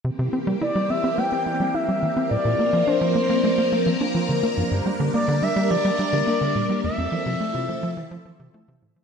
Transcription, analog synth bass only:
\new Staff \with { instrumentName = "Analog synth bass" } { \clef bass \time 4/4 \key c \mixolydian \tempo 4 = 106 c16 c16 c'16 g16 e'16 g16 c'16 c'16 bes16 c'16 c'16 g16 e'16 g16 e16 c'16 | bes,16 bes,16 bes16 f16 d'16 f16 bes16 bes16 a16 bes16 bes16 f16 d'16 f16 d16 bes16 | g,16 g,16 g16 d16 bes16 d16 g16 g16 f16 g16 g16 d16 bes16 d16 bes,16 g16 | f,16 f,16 f16 c16 a16 c16 f16 f16 e16 f16 f16 c16 a16 c16 a,16 f16 | }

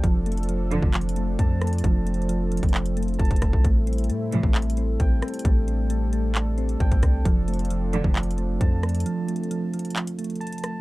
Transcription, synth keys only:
\new Staff \with { instrumentName = "Synth keys" } { \time 4/4 \key f \lydian \tempo 4 = 133 f8 a8 f8 f8 f8 a8 a''8 a8 | f8 a8 f8 f8 f8 a8 a''8 a8 | a8 c'8 a8 a8 a8 c'8 g''8 c'8 | a8 c'8 a8 a8 a8 c'8 g''8 c'8 |
f8 a8 f8 f8 f8 a8 a''8 a8 | f8 a8 f8 f8 f8 a8 a''8 a8 | }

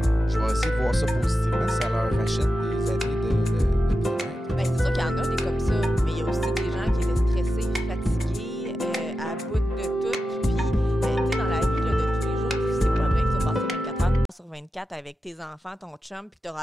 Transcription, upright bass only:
\new Staff \with { instrumentName = "Upright bass" } { \clef bass \time 4/4 \key a \minor \tempo 4 = 101 a,,4. a,,8 a,,4. a,,8~ | a,,4. a,,8 e,,8 a,,8 r8 e,,8~ | e,,4. a,,8 a,,4. a,,8~ | a,,4. a,,8 r2 |
r4. a,,8 a,,4. a,,8~ | a,,4. a,,8 e,,8 a,,8 r8 e,,8 | }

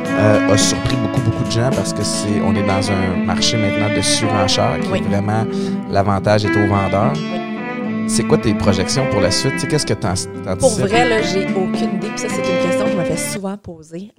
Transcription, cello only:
\new Staff \with { instrumentName = "Cello" } { \time 4/4 \key d \dorian \tempo 4 = 108 cis'2 r2 | a8 c'8 b8 a8 d'4. c'8 | b8 a8 g2 r8 e'8 | d'8 a4 b8 a4. b8 |
c'8 e'4 r2 e'8 | d'8 a4 b8 c'4. d'8 | }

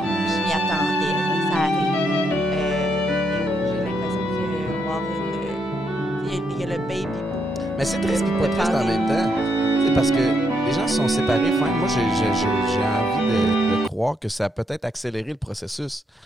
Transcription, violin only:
\new Staff \with { instrumentName = "Violin" } { \time 3/4 \key d \major \tempo 4 = 78 a''2 g''8 e''8 | d''4. cis''8 b'4 | b'4 a'4 r4 | cis''4 e''4 g''4 |
fis''4 e''8 d''8 fis''4 | g''4 a''8 g''8 fis''4 | }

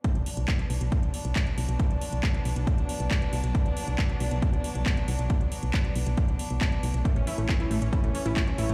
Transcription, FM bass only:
\new Staff \with { instrumentName = "FM bass" } { \clef bass \time 4/4 \key b \minor \tempo 4 = 137 r16 b,,16 r16 b,,16 r8 b,,16 b,,16 r16 b,,16 r16 b,,16 r8 b,,16 b,,16 | r16 b,,16 r16 b,,16 r8 b,,16 b,,16 r16 b,,16 r16 b,,16 r8 b,,16 b,,16 | r16 b,,16 r16 b,,16 r8 b,,16 b,,16 r16 b,,16 r16 b,,16 r8 b,,16 b,,16 | r16 b,,16 r16 b,,16 r8 b,,16 b,,16 r16 b,,16 r16 b,,16 r8 b,,16 b,,16 |
r16 a,,16 r16 a,,16 r8 a,,16 a,,16 r16 a,,16 r16 a,,16 r8 a,,16 a,,16 | }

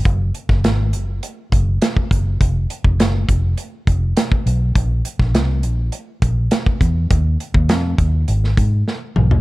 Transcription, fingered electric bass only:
\new Staff \with { instrumentName = "Fingered electric bass" } { \clef bass \time 4/4 \key ges \lydian \tempo 4 = 102 ges,,8 r16 ges,,16 aes,,8 ges,,8 r8 ges,,8 r8 ges,,8 | f,,8 r16 f,,16 ges,,8 f,,8 r8 f,,8 r8 ces,8 | bes,,8 r16 bes,,16 c,8 bes,,8 r8 bes,,8 r8 fes,8 | ees,8 r16 ees,16 f,8 ees,8 aes,,8 aes,8 r8 ces,8 | }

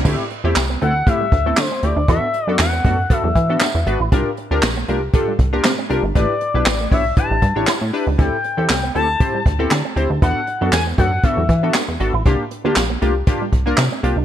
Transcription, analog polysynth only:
\new Staff \with { instrumentName = "Analog polysynth" } { \time 4/4 \key d \mixolydian \tempo 4 = 118 <a c' e' g'>16 r8 <a c' e' g'>16 r8 <a c' e' a'>16 r16 <a c' e' g'>16 r8 <a c' e' a'>16 r8 <a c' e' g'>16 r16 | <b d' fis' a'>16 r8 <b d' fis' a'>16 r8 <b d' fis' a'>16 r16 <b d' fis' a'>16 r8 <b d' fis' a'>16 r8 <b d' fis' b'>16 r16 | <d' f' g' bes'>16 r8 <d' f' g' bes'>16 r8 <d' f' g' bes'>16 r16 <d' f' g' a'>16 r8 <d' f' g' bes'>16 r8 <d' f' g' bes'>16 r16 | <d' e' g' b'>16 r8 <d' e' g' b'>16 r8 <d' e' g' cis''>16 r16 <d' e' g' b'>16 r8 <d' e' g' cis''>16 r8 <d' e' g' b'>16 r16 |
<c' e' g' a'>16 r8 <c' e' g' a'>16 r8 <c' e' g' a'>16 r16 <c' e' g' c''>16 r8 <c' e' g' a'>16 r8 <c' e' g' c''>16 r16 | <b d' fis' a'>16 r8 <b d' fis' a'>16 r8 <b d' fis' a'>16 r16 <b d' fis' a'>16 r8 <b d' fis' a'>16 r8 <b d' fis' a'>16 r16 | <bes d' f' g'>16 r8 <bes d' f' g'>16 r8 <bes d' f' g'>16 r16 <bes d' f' g'>16 r8 <bes d' f' bes'>16 r8 <bes d' f' g'>16 r16 | }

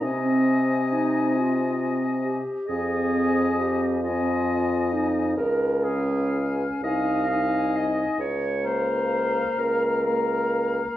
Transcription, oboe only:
\new Staff \with { instrumentName = "Oboe" } { \time 6/8 \key aes \major \tempo 4. = 44 ees''2~ ees''8 r8 | ees''4. ees''4. | r8 f''4 ees''8 ees''4 | r8 f''4. f''4 | }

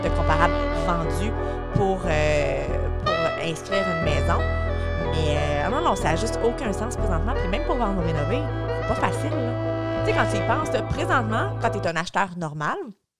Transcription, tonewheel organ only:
\new Staff \with { instrumentName = "Tonewheel organ" } { \time 12/8 \key e \mixolydian \tempo 4. = 61 <b d' fis' gis'>1. | <c' dis' g' a'>8 <b d' fis' gis'>1~ <b d' fis' gis'>4. | <b cis' e' g'>1. | }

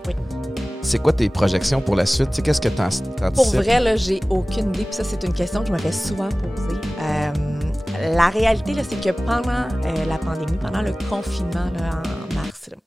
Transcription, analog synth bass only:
\new Staff \with { instrumentName = "Analog synth bass" } { \clef bass \time 4/4 \key c \dorian \tempo 4 = 115 c,16 c,16 c,8 c,16 r16 c,8 c,8 c,8 g,,8 c,16 r16 | c,16 c,16 c,8 c,16 r16 c,8 c,8 c,8 g,,8 c,16 r16 | g,,16 g,,16 g,,8 g,,16 r16 g,,8 g,,8 g,,8 g,8 g,,16 r16 | g,,16 g,,16 g,,8 g,,16 r16 g,,8 g,,8 g,,8 g,8 g,,16 r16 |
c,16 c,16 c,8 c,16 r16 c,8 c,8 c,8 g,,8 c,16 r16 | c,16 c,16 c,8 c,16 r16 c,8 c,8 c,8 c,16 r16 g,,16 r16 | }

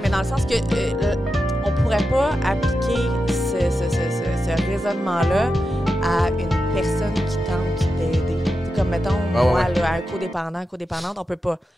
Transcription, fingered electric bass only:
\new Staff \with { instrumentName = "Fingered electric bass" } { \clef bass \time 4/4 \key bes \major \tempo 4 = 93 bes,,8. a,,8. g,,8 bes,,8 d,8 c,8 a,,8 | bes,,8 bes,,4 c,8 bes,8 bes,,4 r8 | f,,8. g,,8. f,,8 g,,8 a,,8 g,,8 g,,8 | f,,8 f,,4 a,,8 f,8 f,,4 r8 | }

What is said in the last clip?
Mais dans le sens que euh, on pourrait pas appliquer ce, ce- ce- ce- ce raisonnement-là à une personne qui tente d'aider. Tu sais, comme mettons, Ah, moi, ouais. là, un codépendant, codépendante, on peut pas.